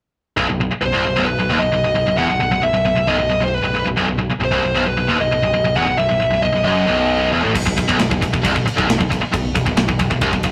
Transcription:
0.37 B0 B1
0.49 B0 B1
0.60 B0 B1
0.71 muted distorted electric guitar stroke, muted picked electric bass stroke
0.81 B0 B1 C5
0.93 C1 C2
1.04 B0 B1
1.16 B0 B1
1.25 B0 B1 B4
1.38 B0 B1
1.49 D#1 D#2
1.59 B0 B1 D#5
1.72 B0 B1
1.84 B0 B1
1.95 B0 B1
2.06 B0 B1
2.17 E1 E2 F#5
2.29 B0 B1
2.40 B0 B1
2.51 B0 B1 F#5
2.62 B0 B1 E5
2.73 B0 B1
2.85 B0 B1
2.95 B0 B1
3.06 B0 B1 D#5
3.18 B0 B1
3.29 B0 B1
3.40 B0 B1
3.44 C5
3.54 B4
3.62 B0 B1
3.73 B0 B1
3.84 B0 B1
3.96 B0 B1
4.07 B0 B1
4.18 B0 B1
4.29 muted picked electric bass stroke, muted distorted electric guitar stroke
4.39 B0 B1
4.45 C5
4.50 C1 C2
4.63 B0 B1
4.74 B0 B1
4.85 B0 B1 B4
4.96 B0 B1
5.08 D#1 D#2
5.19 B0 B1 D#5
5.30 B0 B1
5.42 B0 B1
5.54 B0 B1
5.65 B0 B1
5.76 E1 E2 F#5
5.87 B0 B1
5.97 B0 B1 E5
6.09 B0 B1
6.20 B0 B1
6.31 B0 B1
6.42 B0 B1 D#5
6.52 B0 B1
6.64 F#1 F#2 D#5
6.87 B0 B1
7.32 E1 E2
7.44 A1 A2
7.54 B0 B1, kick, crash
7.66 B0 B1, kick
7.77 B0 B1, kick, ride
7.88 B0 B1, kick
7.99 B0 B1, snare, ride
8.11 B0 B1, kick
8.21 B0 B1, kick, ride
8.33 B0 B1, kick
8.44 C1 C2, kick, ride
8.55 B0 B1, kick
8.66 muted distorted electric guitar stroke, muted picked electric bass stroke, ride
8.77 B0 B1, kick
8.88 B0 B1, snare, ride
9.00 B0 B1, kick
9.11 B0 B1, kick, ride
9.21 muted distorted electric guitar stroke, muted picked electric bass stroke
9.33 B0 B1, kick, ride
9.55 B0 B1, kick, ride
9.66 B0 B1, kick
9.77 B0 B1, snare, ride
9.89 B0 B1, kick
9.99 B0 B1, kick, ride
10.10 B0 B1, kick
10.21 C1 C2, kick, ride
10.32 B0 B1, kick
10.43 B0 B1, kick, ride

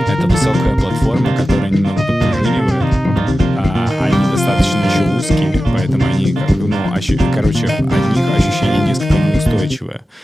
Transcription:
Already playing: A#4
0.06 D3, muted fingered electric bass stroke, snare, closed hi-hat, shekere
0.18 F3
0.29 D#3 A#3 D4 F4 A4, kick, snare, open hi-hat, high conga, low conga, claves, shekere
0.42 C3, snare, low conga, shekere
0.53 D#3 F3 A#3 D4 F4 A#4, snare, closed hi-hat, high conga, shekere
0.66 muted clean electric guitar stroke, kick
0.78 kick, snare, closed hi-hat, high conga, claves, shekere
0.89 A#2 D#3 A#3 F4, muted clean electric guitar stroke, closed hi-hat, shekere
1.02 C3, kick, closed hi-hat, shekere
1.13 C3 D3, snare, high conga, claves
1.24 D#3 A#3 D4 F4, closed hi-hat, high conga, shekere
1.38 D#3, snare, closed hi-hat, shekere
1.49 C3 D#3 F3 A#3 D4 F4, kick, snare, low conga, claves, shekere
1.71 G2 D#3, snare, claves, shekere
1.85 A#3 D4 F4, snare, shekere
1.96 D3 D#5, muted fingered electric bass stroke, high tom, shekere
2.09 A#2
2.20 D#3 A#3 D4 F4, high tom, high conga, low conga, claves, shekere
2.32 C5, mid tom, low conga, shekere
2.44 D#3 F3 A#3 D4 F4 A#4, mid tom, high conga, shekere
2.56 C3 A4
2.68 G4, mid tom, high conga, claves, shekere
2.80 D#3 A#3 D4 D#4 F4, mid tom, shekere
2.92 kick, mid tom, shekere
3.05 F3, high conga, claves
3.16 D#3 A#3 D4 F4, floor tom, high conga, shekere
3.27 C3 D#3, floor tom, shekere
3.39 C3 D#3 F3 A#3 D4 F4, kick, crash, low conga, claves, shekere
3.53 snare, closed hi-hat
3.63 D#3, kick, snare, closed hi-hat, claves, shekere
3.75 A#2 A#3 D4 F4, snare, closed hi-hat, shekere
3.86 D#3 D#4, muted clean electric guitar stroke, closed hi-hat, shekere
4.00 C3, snare
4.10 D#3 G3 A#3 D4 F4 G4, open hi-hat, high conga, low conga, claves, shekere
4.23 snare, shekere
4.35 F3 F4, closed hi-hat, shekere
4.46 D3 A#3 D4 F4
4.58 G2, kick, snare, closed hi-hat, high conga, claves, shekere
4.70 D#3, snare, shekere
4.82 G2 D#3 A#3 D4 F4, snare, closed hi-hat, shekere
4.94 D3, snare, high conga, claves
5.06 C3, open hi-hat, high conga, shekere
5.19 D#3 D#4, closed hi-hat, shekere
5.29 D#3 F3 A#3 D4 F4, kick, closed hi-hat, low conga, claves, shekere
5.43 snare, closed hi-hat
5.52 D#3, kick, snare, closed hi-hat, claves, shekere
5.65 A#2 A#3 D4 F4, kick, closed hi-hat, shekere
5.78 D3, closed hi-hat, shekere
5.89 C3, snare, closed hi-hat, high conga
6.00 D#3 A#3 D4 F4, open hi-hat, high conga, low conga, claves, shekere
6.04 snare
6.13 snare, closed hi-hat, shekere
6.24 F3, closed hi-hat, high conga, shekere
6.36 D3 A#3 D4 F4, closed hi-hat
6.48 G2, kick, snare, closed hi-hat, high conga, claves, shekere
6.60 D#3, snare, shekere
6.71 D#3 A#3 D4 F4, closed hi-hat, shekere
6.75 snare
6.84 F3, snare, closed hi-hat, high conga, claves
6.95 muted fingered electric bass stroke, closed hi-hat, high conga, shekere
7.07 C3 D#3, kick, closed hi-hat, shekere
7.18 C3 D#3 F3 A#3 D4 F4, kick, closed hi-hat, low conga, claves, shekere
7.33 closed hi-hat
7.42 D#3, kick, snare, closed hi-hat, claves, shekere
7.55 A#2 A#3 D4 F4, closed hi-hat, shekere
7.67 D3 D#3 D#4, closed hi-hat, shekere
7.79 C3, high conga
7.90 D#3 G3 A#3 D4 F4 G4, open hi-hat, high conga, low conga, claves, shekere
8.02 shekere
8.14 F3 F4, muted clean electric guitar stroke, closed hi-hat, high conga, shekere
8.26 D3 A#3 D4 F4
8.38 G2, kick, snare, closed hi-hat, high conga, claves, shekere
8.50 D#3, snare, shekere
8.62 G2 D#3 A#3 D4 F4, closed hi-hat, shekere
8.74 D3, snare, high conga, claves
8.86 C3, open hi-hat, high conga, shekere
8.98 D#3 D#4, snare, closed hi-hat, shekere
9.10 D#3 F3 A#3 D4 F4, kick, closed hi-hat, low conga, claves, shekere
9.22 snare, closed hi-hat
9.34 D#3, kick, snare, closed hi-hat, claves, shekere
9.46 A#2 A#3 D4 F4, kick, closed hi-hat, shekere
9.58 D3, closed hi-hat, shekere
9.70 C3, snare, closed hi-hat

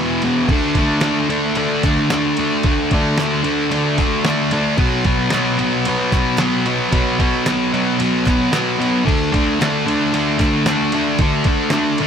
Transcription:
Already playing: E2 B2 E3
0.22 E2 B2 E3, ride
0.49 D3 A3, kick, crash
0.53 D4
0.75 D3 A3, kick, ride
0.80 D4
1.01 D3 A3 D4, snare, clap, ride
1.30 D3 A3 D4, ride
1.55 D3 A3 D4, ride
1.83 D3 A3 D4, kick, clap, ride
2.10 D3 A3 D4, snare, clap, ride
2.37 D3 A3 D4, ride
2.63 D3 A3 D4, kick, ride
2.91 D3 A3 D4, kick, ride
3.18 D3 A3 D4, snare, clap, ride
3.44 D3 A3 D4, ride
3.71 D3 A3 D4, ride
3.98 D3 A3 D4, kick, clap, ride
4.25 D3 A3 D4, snare, clap, ride
4.51 D3 A3 D4, ride
4.78 B2 F#3 B3, kick, crash
5.05 B2 F#3 B3, kick, ride
5.30 B2 F#3 B3, snare, clap, ride
5.59 B2 F#3 B3, ride
5.85 B2 F#3 B3, ride
6.12 B2 F#3 B3, kick, clap, ride
6.38 B2 F#3 B3, snare, clap, ride
6.66 B2 F#3 B3, ride
6.92 B2 F#3 B3, kick, ride
7.19 B2 F#3 B3, kick, ride
7.46 B2 F#3 B3, snare, clap, ride
7.74 B2 F#3 B3, ride
7.99 B2 F#3 B3, ride
8.26 B2 F#3 B3, kick, clap, ride
8.52 B2 F#3 B3, snare, clap, ride
8.79 B2 F#3 B3, ride
9.05 D3 A3 D4, kick, crash
9.33 D3 A3 D4, kick, ride
9.60 D3 A3 D4, snare, clap, ride
9.85 D3 A3 D4, ride
10.13 D3 A3 D4, ride
10.39 D3 A3 D4, kick, clap, ride
10.66 D3 A3 D4, snare, clap, ride
10.92 D3 A3 D4, ride
11.19 D3 A3 D4, kick, ride
11.44 D3 A3 D4, kick, ride
11.70 D3 A3 D4, snare, clap, ride
11.98 D3 D4, ride
12.02 A3

